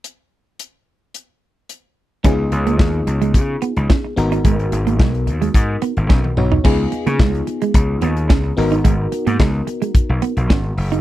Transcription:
<<
  \new Staff \with { instrumentName = "FM electric piano" } { \time 4/4 \key des \mixolydian \tempo 4 = 109 r1 | <ces' ees' f' aes'>2.~ <ces' ees' f' aes'>8 <ces' ees' ges' bes'>8~ | <ces' ees' ges' bes'>2.~ <ces' ees' ges' bes'>8 <ces' ees' ges' des''>8 | <ces' ees' f' aes'>2.~ <ces' ees' f' aes'>8 <ces' ees' ges' bes'>8~ |
<ces' ees' ges' bes'>2.~ <ces' ees' ges' bes'>8 r8 | }
  \new Staff \with { instrumentName = "Clean electric guitar" } { \time 4/4 \key des \mixolydian r1 | des'16 r8 bes16 aes16 r8 aes16 r8 ces'16 r16 des'16 r8 ees'16 | aes16 r8 bes16 aes16 r8 aes16 r8 ces'16 r16 des'16 r8 ees'16 | des'16 r8 bes16 aes16 r8 aes16 r8 ces'16 r16 des'16 r8 ees'16 |
aes16 r8 bes16 aes16 r8 aes16 r8 ces'16 r16 des'16 r8 ees'16 | }
  \new Staff \with { instrumentName = "Slap bass" } { \clef bass \time 4/4 \key des \mixolydian r1 | des,8 des,8 ees,8 des,8 des8 r16 des,16 r8 aes,,8 | aes,,8 aes,,8 ces,8 ees,8 aes,8 r16 aes,,16 ces,8 ces,8 | des,8 r16 des16 des,8 r8 des,8 ees,8 des,8 aes,,8 |
aes,,8 r16 aes,16 des,8 r8. ces,16 r16 ces,16 aes,,8 ges,,8 | }
  \new DrumStaff \with { instrumentName = "Drums" } \drummode { \time 4/4 hh4 hh4 hh4 hh4 | <hh bd>8 hh16 hh16 <bd sn>8 hh16 hh16 <hh bd>8 hh16 hh16 <bd sn>8 hh16 hh16 | <hh bd>16 hh16 hh16 hh16 <bd sn>16 hh16 hh16 hh16 <hh bd>8 hh16 hh16 <bd sn>16 tommh16 toml16 tomfh16 | <cymc bd>8 hh16 hh16 <bd sn>16 hh16 hh16 hh16 <hh bd>8 hh16 hh16 <bd sn>8 hho16 hh16 |
<hh bd>8 hh16 hh16 <bd sn>8 hh16 hh16 <hh bd>8 hh16 hh16 <bd sn>8 hho16 hh16 | }
>>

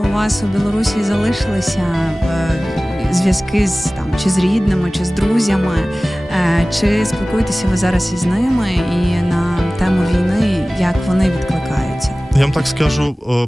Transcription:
<<
  \new Staff \with { instrumentName = "Violin section" } { \time 4/4 \key g \major \tempo 4 = 110 <fis' fis''>1 | <e' e''>2 <g' g''>4. <a' a''>8~ | <a' a''>2. <c'' c'''>4 | <b' b''>1 |
<g' g''>1 | <e' e''>2~ <e' e''>8 <e' e''>4 <fis' fis''>8 | }
  \new Staff \with { instrumentName = "Lead electric guitar" } { \time 4/4 \key g \major r4. a'8 b'8 c''8 d''8 e''8~ | e''8 c''8 g''2~ g''8 r8 | r4. a'8 b'8 c''8 d''8 d''8~ | d''8 c''8 b'2~ b'8 r8 |
r4. a'8 b'8 c''8 d''8 e''8~ | e''8 c''8 g''2~ g''8 r8 | }
  \new Staff \with { instrumentName = "Grand piano" } { \time 4/4 \key g \major <g d' e' b'>4. <g d' e' b'>8. <g d' e' b'>4. r16 | <g c' e' c''>8. <g c' e' a'>8 <g c' e' c''>4.~ <g c' e' c''>16 r8 <a d' fis' d''>8~ | <a d' fis' d''>4~ <a d' fis' d''>16 r16 <a d' fis' d''>8. <a d' fis' d''>4. r16 | <c a e' b'>8. <a c' e' b'>8 <c a e' g'>4.~ <c a e' g'>16 r4 |
<g d' e' b'>4. <g d' e' b'>8. <g d' e' bes' b'>4. r16 | <g c' e' c''>8. <g c' e' c''>8 <g c' e' c''>4.~ <g c' e' c''>16 r8 <a d' fis' d''>8 | }
  \new Staff \with { instrumentName = "Grand piano" } { \clef bass \time 4/4 \key g \major g,4. r2 r8 | c4. r2 d8~ | d4 r2. | a,4. r2 r8 |
g,4. r2 r8 | c4. r2 d8 | }
  \new Staff \with { instrumentName = "Clean electric guitar" } { \time 4/4 \key g \major <g, d e g b e'>8. <e g b e'>8. <e g b e'>4. <e g b e'>8 <e g b e'>8 | <c e g e' g'>8. <g e' g'>8. <e g e' g'>4. <e g e' g'>8 <fis a d' fis'>8 | <d fis a d' fis'>8. <a d' fis'>8. <fis a d' fis'>4. <fis a d' fis'>8 <fis a d' fis'>8 | <a, e b c' e'>8. <b c' e'>8. <e b c' e'>4. <e b c' e'>8 <e b c' e'>8 |
<g, d e g b e'>8. <e g b e'>8. <e g b e'>4. <e g b e'>8 <e g b e'>8 | <c e g c' e'>8. <g c' e'>8. <e g c' e'>4. <e g c' e'>8 <d a d' fis'>8 | }
  \new Staff \with { instrumentName = "Analog synth bass" } { \clef bass \time 4/4 \key g \major g,,8 g,,8 g,,8 g,8 g,,8 g,,8 g,,8 g,,8 | c,8 c,8 c,8 c8 c,8 c,8 c,8 d,8~ | d,8 d,8 d,8 d8 d,8 d,8 d,8 d,8 | a,,8 a,,8 a,,8 a,8 a,,8 a,,8 a,,8 a,,8 |
g,,8 g,,8 g,,8 g,8 g,,8 g,,8 g,,8 g,,8 | c,8 c,8 c,8 c8 c,8 c,8 c,8 d,8 | }
  \new DrumStaff \with { instrumentName = "Drums" } \drummode { \time 4/4 <cymc bd>16 hho16 <hho hhp bd>16 <hho hhp>16 <hho hhp sn>16 <hho hhp>16 <hho hhp bd>16 <hho hhp>16 <hho hhp>16 hhp16 <hho hhp bd>16 hho16 <hho hhp sn>16 <hho hhp>16 <hho hhp>16 <hho hhp>16 | <hho hhp bd>16 <hho hhp>16 <hho hhp bd>16 <hho hhp>16 <hho hhp sn>16 hhp16 <hho hhp bd>16 hho16 <hho hhp bd>16 <hho hhp>16 <hho hhp bd>16 <hho hhp sn>16 <hho hhp sn>16 hhp16 <hho hhp bd>16 hho16 | <hho hhp>16 <hho hhp>16 <hho hhp bd>16 <hho hhp>16 <hho hhp sn>16 <hho hhp>16 <hho hhp bd>16 <hho hhp>16 <hho hhp>16 <hho hhp>16 <hho hhp bd>16 <hho hhp sn>16 <hho hhp sn>16 <hho hhp>16 <hho hhp>16 <hho hhp>16 | <hho hhp bd>16 <hho hhp>16 <hho hhp bd>16 <hho hhp>16 <hho hhp sn>16 <hho hhp>16 <hho hhp bd>16 <hho hhp>16 <hho hhp bd>16 <hho hhp>16 <hho hhp bd>16 <hho hhp>16 <hho hhp sn>16 <hho hhp>16 <hho hhp>16 <hho hhp>16 |
<hho hhp bd>16 <hho hhp>16 <hho hhp bd>16 <hho hhp>16 <hho hhp sn>16 hhp16 <hho hhp bd>16 hho16 <hho hhp>16 <hho hhp>16 <hho hhp bd>16 <hho hhp sn>16 <hho hhp sn>16 <hho hhp>16 <hho hhp>16 <hho hhp>16 | <hho hhp bd>16 <hho hhp>16 <hho hhp bd>16 <hho hhp>16 <hho hhp sn>16 hhp16 <hho hhp bd>16 hho16 <hho hhp bd>16 hhp16 <hho hhp bd>16 <hho sn>16 <hho hhp sn>16 <hho hhp>16 <hho hhp bd>16 <hho hhp>16 | }
>>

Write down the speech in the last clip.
у вас у Білорусі залишилися е, зв'язки з там чи з рідними, чи з друзями, е, чи спілкуєтеся ви зараз із ними і на тему війни, як вони відкликаються? Я вам так скажу.